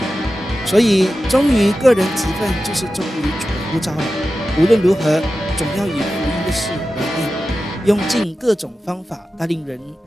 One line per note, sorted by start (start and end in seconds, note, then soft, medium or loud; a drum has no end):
0.00 0.23 G1 medium
0.00 0.23 G2 medium
0.00 0.24 G3 medium
0.00 0.20 B3 medium
0.00 0.20 E4 medium
0.00 0.21 G#4 medium
0.00 0.21 B4 medium
0.00 snare loud
0.00 open hi-hat soft
0.24 0.48 E1 loud
0.24 0.48 E2 medium
0.24 0.49 E3 loud
0.24 0.46 B3 medium
0.24 0.46 E4 medium
0.24 0.46 G#4 medium
0.24 0.47 B4 medium
0.24 kick medium
0.49 0.72 A1 medium
0.49 0.73 A2 medium
0.49 0.74 A3 medium
0.49 0.70 B3 medium
0.49 0.71 E4 medium
0.49 0.70 G#4 medium
0.49 0.71 B4 medium
0.49 kick loud
0.49 open hi-hat soft
0.73 0.97 E1 medium
0.73 0.94 E2 medium
0.73 0.95 B3 medium
0.73 0.95 E4 medium
0.73 0.96 G#4 medium
0.73 0.95 B4 loud
0.98 1.20 B3 medium
0.98 1.20 E4 medium
0.98 1.21 G#4 medium
0.98 1.21 B4 loud
0.98 snare loud
0.98 open hi-hat soft
1.24 1.48 E1 medium
1.24 1.47 E2 medium
1.24 1.48 E3 medium
1.24 1.45 B3 medium
1.24 1.46 E4 medium
1.24 1.45 G#4 medium
1.24 1.35 B4 medium
1.24 1.46 C#5 medium
1.24 kick medium
1.35 1.49 D5 medium
1.47 1.72 E1 medium
1.47 1.73 E2 medium
1.47 1.73 E3 medium
1.47 1.69 B3 medium
1.47 1.70 E4 medium
1.47 1.70 G#4 medium
1.47 1.70 B4 medium
1.47 1.73 E5 medium
1.47 kick medium
1.47 open hi-hat soft
1.73 1.97 E1 medium
1.73 1.94 E2 medium
1.73 1.95 B3 medium
1.73 1.95 E4 medium
1.73 1.95 G#4 medium
1.73 1.95 B4 medium
1.73 1.86 G5 medium
1.88 1.99 D6 medium
1.97 2.22 G1 medium
1.97 2.23 G2 medium
1.97 2.24 G3 medium
1.97 2.19 B3 medium
1.97 2.20 E4 medium
1.97 2.19 G#4 medium
1.97 2.20 B4 medium
1.97 2.96 G#5 loud
1.97 snare loud
1.97 open hi-hat medium
2.23 2.47 E1 loud
2.23 2.48 E2 medium
2.23 2.48 E3 loud
2.23 2.45 B3 medium
2.23 2.45 E4 medium
2.23 2.45 G#4 medium
2.23 2.45 B4 medium
2.23 kick medium
2.48 2.72 A1 medium
2.48 2.73 A2 medium
2.48 2.73 A3 medium
2.48 2.70 B3 medium
2.48 2.70 E4 medium
2.48 2.70 G#4 medium
2.48 2.70 B4 medium
2.48 kick loud
2.48 open hi-hat soft
2.74 2.97 E1 medium
2.74 2.94 E2 medium
2.74 2.95 B3 loud
2.74 2.95 E4 medium
2.74 2.95 G#4 medium
2.74 2.96 B4 loud
2.98 3.20 B3 loud
2.98 3.20 E4 loud
2.98 3.21 G#4 medium
2.98 3.20 B4 loud
2.98 snare loud
2.98 open hi-hat soft
3.23 3.47 E1 medium
3.23 3.47 E2 medium
3.23 3.48 E3 loud
3.23 3.45 B3 medium
3.23 3.45 E4 medium
3.23 3.46 G#4 medium
3.23 3.46 B4 medium
3.23 kick medium
3.48 3.72 E1 medium
3.48 3.73 E2 medium
3.48 3.73 E3 medium
3.48 3.70 B3 medium
3.48 3.70 E4 medium
3.48 3.70 G#4 medium
3.48 3.70 B4 loud
3.48 kick loud
3.48 open hi-hat soft
3.73 3.97 E1 medium
3.73 3.94 E2 medium
3.73 3.95 B3 medium
3.73 3.95 E4 medium
3.73 3.95 G#4 medium
3.73 3.95 B4 medium
3.98 4.22 G1 medium
3.98 4.23 G2 medium
3.98 4.23 G3 loud
3.98 4.19 B3 medium
3.98 4.20 E4 medium
3.98 4.20 G#4 medium
3.98 4.20 B4 medium
3.98 4.11 G5 loud
3.98 snare loud
3.98 open hi-hat soft
4.11 4.23 D5 medium
4.22 4.47 E1 loud
4.22 4.48 E2 medium
4.22 4.48 E3 medium
4.22 4.44 B3 medium
4.22 4.44 E4 medium
4.22 4.45 G#4 medium
4.22 4.44 B4 medium
4.22 4.37 B4 medium
4.22 kick medium
4.37 4.49 D5 medium
4.48 4.72 A1 medium
4.48 4.72 A2 medium
4.48 4.73 A3 loud
4.48 4.70 B3 medium
4.48 4.70 E4 medium
4.48 4.70 G#4 medium
4.48 4.71 B4 medium
4.48 4.61 G5 medium
4.48 kick medium
4.48 open hi-hat soft
4.62 4.76 D5 medium
4.73 4.97 E1 medium
4.73 4.93 E2 medium
4.73 4.95 B3 medium
4.73 4.95 E4 medium
4.73 4.95 G#4 medium
4.73 4.95 B4 medium
4.73 4.87 B4 medium
4.89 4.99 D5 medium
4.98 5.20 B3 medium
4.98 5.20 E4 medium
4.98 5.20 G#4 medium
4.98 5.20 B4 medium
4.98 5.12 G5 medium
4.98 snare loud
4.98 open hi-hat soft
5.13 5.24 D5 medium
5.23 5.47 E1 medium
5.23 5.47 E2 medium
5.23 5.48 E3 loud
5.23 5.45 B3 medium
5.23 5.46 E4 medium
5.23 5.46 G#4 medium
5.23 5.46 B4 medium
5.23 5.37 B4 medium
5.23 kick medium
5.38 5.49 D5 medium
5.49 5.72 E1 medium
5.49 5.72 E2 medium
5.49 5.73 E3 medium
5.49 5.71 B3 medium
5.49 5.71 E4 medium
5.49 5.71 G#4 medium
5.49 5.71 B4 medium
5.49 5.62 G5 loud
5.49 kick medium
5.49 open hi-hat medium
5.64 5.74 D5 medium
5.73 5.97 E1 medium
5.73 5.93 E2 medium
5.73 5.95 B3 medium
5.73 5.95 E4 medium
5.73 5.95 G#4 medium
5.73 5.96 B4 medium
5.73 5.89 B4 medium
5.89 6.00 D5 medium
5.97 6.22 G1 medium
5.97 6.22 G2 medium
5.97 6.23 G3 medium
5.97 6.19 B3 medium
5.97 6.20 E4 medium
5.97 6.19 G#4 medium
5.97 6.20 B4 medium
5.97 7.46 E5 loud
5.97 snare loud
5.97 open hi-hat medium
6.23 6.47 E1 medium
6.23 6.47 E2 medium
6.23 6.48 E3 loud
6.23 6.45 B3 medium
6.23 6.45 E4 medium
6.23 6.45 G#4 medium
6.23 6.46 B4 medium
6.23 kick medium
6.48 6.72 A1 medium
6.48 6.73 A2 medium
6.48 6.73 A3 medium
6.48 6.70 B3 medium
6.48 6.71 E4 medium
6.48 6.71 G#4 medium
6.48 6.71 B4 medium
6.48 kick medium
6.48 open hi-hat soft
6.73 6.97 E1 medium
6.73 6.93 E2 medium
6.73 6.95 B3 medium
6.73 6.96 E4 medium
6.73 6.96 G#4 medium
6.73 6.96 B4 loud
6.97 7.46 D2 medium
6.97 7.47 D3 medium
6.97 7.19 B3 loud
6.97 7.48 D4 medium
6.97 7.20 E4 medium
6.97 7.20 G#4 medium
6.97 7.20 B4 loud
6.97 snare loud
6.97 open hi-hat soft
7.14 snare soft
7.24 7.45 B3 medium
7.24 7.46 E4 medium
7.24 7.46 G#4 medium
7.24 7.46 B4 medium
7.48 7.72 E1 medium
7.48 7.72 E2 medium
7.48 7.73 E3 medium
7.48 7.70 B3 medium
7.48 7.70 E4 medium
7.48 7.70 G#4 medium
7.48 7.70 B4 loud
7.48 kick medium
7.48 open hi-hat soft
7.73 7.98 E1 medium
7.73 7.94 E2 medium
7.73 7.95 B3 medium
7.73 7.95 E4 medium
7.73 7.95 G#4 medium
7.73 7.96 B4 medium
7.97 8.23 G1 medium
7.97 8.23 G2 medium
7.97 8.23 G3 medium
7.97 8.20 B3 medium
7.97 8.20 E4 medium
7.97 8.20 G#4 medium
7.97 8.20 B4 medium
7.97 8.11 G5 medium
7.97 snare loud
7.97 open hi-hat soft
8.12 8.24 D5 medium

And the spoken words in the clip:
所以，忠于个人职分，就是忠于主的呼召了。无论如何。总要以福音的事为念，用尽各种方法带领人